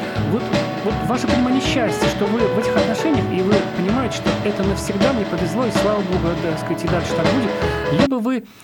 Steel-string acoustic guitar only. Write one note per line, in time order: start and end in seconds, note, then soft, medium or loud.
0.00 0.15 A3 soft
0.00 0.16 B3 soft
0.00 0.15 F#4 medium
0.15 0.38 D#3 medium
0.15 0.39 A3 medium
0.15 0.38 B3 medium
0.15 0.37 F#4 medium
0.38 0.52 A3 soft
0.38 0.53 B3 medium
0.38 0.53 F#4 medium
0.53 0.75 B2 medium
0.53 0.76 D#3 medium
0.53 0.76 A3 loud
0.53 0.76 B3 medium
0.53 0.74 F#4 loud
0.76 0.90 A3 soft
0.76 0.91 B3 medium
0.76 0.90 F#4 medium
0.90 1.13 B2 medium
0.90 1.13 D#3 medium
0.90 1.14 A3 medium
0.90 1.12 B3 loud
0.90 1.11 F#4 loud
1.12 1.27 A3 soft
1.12 1.28 B3 medium
1.12 1.27 F#4 medium
1.27 1.50 B2 medium
1.27 1.50 D#3 medium
1.27 1.51 A3 medium
1.27 1.50 B3 loud
1.27 1.48 F#4 loud
1.50 1.64 A3 soft
1.50 1.65 B3 soft
1.50 1.65 F#4 medium
1.65 1.88 D#3 medium
1.65 1.88 A3 medium
1.65 1.88 B3 medium
1.65 1.86 F#4 medium
1.88 2.02 A3 soft
1.88 2.03 B3 soft
1.88 2.02 F#4 soft
2.02 2.25 B2 medium
2.02 2.25 D#3 medium
2.02 2.26 A3 medium
2.02 2.25 B3 medium
2.02 2.24 F#4 medium
2.25 2.39 A3 soft
2.25 2.40 B3 medium
2.25 2.40 F#4 soft
2.39 2.62 B2 medium
2.39 2.63 D#3 medium
2.39 2.63 A3 medium
2.39 2.62 B3 medium
2.39 2.61 F#4 medium
2.62 2.76 A3 soft
2.62 2.77 B3 medium
2.62 2.77 F#4 medium
2.76 2.99 B2 medium
2.76 3.00 D#3 medium
2.76 3.00 A3 medium
2.76 2.99 B3 medium
2.76 2.98 F#4 loud
2.99 3.14 A3 soft
2.99 3.15 B3 soft
2.99 3.14 F#4 medium
3.14 3.37 D#3 medium
3.14 3.37 A3 medium
3.14 3.37 B3 medium
3.14 3.35 F#4 medium
3.37 3.52 A3 soft
3.37 3.52 B3 medium
3.37 3.51 F#4 medium
3.51 3.74 B2 medium
3.51 3.75 D#3 medium
3.51 3.75 A3 medium
3.51 3.74 B3 medium
3.51 3.73 F#4 medium
3.74 3.89 A3 medium
3.74 3.89 B3 medium
3.74 3.89 F#4 medium
3.88 4.11 E2 medium
3.88 4.12 B2 medium
3.88 4.12 E3 medium
3.88 4.12 G#3 medium
3.88 4.11 D4 medium
3.88 4.10 E4 medium
4.11 4.25 E3 soft
4.11 4.26 G#3 soft
4.11 4.26 D4 soft
4.11 4.26 E4 medium
4.26 4.49 E2 medium
4.26 4.49 B2 medium
4.26 4.49 E3 medium
4.26 4.49 G#3 loud
4.26 4.48 D4 medium
4.26 4.47 E4 loud
4.48 4.61 E3 soft
4.48 4.63 G#3 medium
4.48 4.63 D4 medium
4.48 4.63 E4 medium
4.62 4.86 E3 medium
4.62 4.86 G#3 medium
4.62 4.85 D4 medium
4.62 4.84 E4 medium
4.85 5.00 E3 soft
4.85 5.00 G#3 medium
4.85 5.00 D4 medium
4.85 5.00 E4 medium
5.00 5.23 E2 medium
5.00 5.24 B2 medium
5.00 5.24 E3 loud
5.00 5.24 G#3 loud
5.00 5.23 D4 loud
5.00 5.22 E4 loud
5.23 5.37 E3 soft
5.23 5.37 G#3 medium
5.23 5.38 D4 medium
5.23 5.38 E4 medium
5.37 5.61 E2 medium
5.37 5.61 B2 medium
5.37 5.61 E3 medium
5.37 5.61 G#3 loud
5.37 5.60 D4 medium
5.37 5.59 E4 medium
5.60 5.74 E3 medium
5.60 5.74 G#3 medium
5.60 5.75 D4 medium
5.60 5.75 E4 medium
5.74 5.98 E2 medium
5.74 5.98 B2 loud
5.74 5.98 E3 loud
5.74 5.98 G#3 medium
5.74 5.97 D4 loud
5.74 5.96 E4 loud
5.97 6.10 E3 soft
5.97 6.12 G#3 medium
5.97 6.13 D4 medium
5.97 6.12 E4 medium
6.12 6.35 E3 medium
6.12 6.36 G#3 medium
6.12 6.35 D4 medium
6.12 6.34 E4 medium
6.35 6.49 E3 medium
6.35 6.49 G#3 medium
6.35 6.50 D4 soft
6.35 6.50 E4 medium
6.49 6.72 E2 medium
6.49 6.73 B2 medium
6.49 6.73 E3 loud
6.49 6.73 G#3 loud
6.49 6.72 D4 loud
6.49 6.71 E4 loud
6.72 6.87 E3 soft
6.72 6.87 G#3 medium
6.72 6.87 D4 medium
6.72 6.87 E4 medium
6.87 7.10 E2 medium
6.87 7.10 B2 medium
6.87 7.10 E3 loud
6.87 7.10 G#3 medium
6.87 7.10 D4 medium
6.87 7.09 E4 loud
7.10 7.24 E3 medium
7.10 7.24 G#3 medium
7.10 7.25 D4 medium
7.10 7.25 E4 medium
7.24 7.47 E2 medium
7.24 7.47 B2 medium
7.24 7.47 E3 medium
7.24 7.47 G#3 medium
7.24 7.46 D4 medium
7.24 7.45 E4 medium
7.47 7.61 E3 soft
7.47 7.62 G#3 soft
7.47 7.62 D4 soft
7.47 7.61 E4 medium
7.62 7.85 E3 medium
7.62 7.85 G#3 medium
7.62 7.85 D4 medium
7.62 7.83 E4 medium
7.85 7.99 E3 soft
7.85 7.99 G#3 soft
7.85 8.00 D4 soft
7.85 7.99 E4 medium
7.99 8.07 E2 medium
7.99 8.07 B2 medium
7.99 8.07 E3 medium
7.99 8.07 G#3 medium
7.99 8.07 D4 loud
7.99 8.07 E4 medium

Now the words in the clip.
вот, вот ваше понимание счастья, что вы в этих отношениях, и вы понимаете, что это навсегда мне повезло, и слава богу, да, сказать, и дальше так будет, либо вы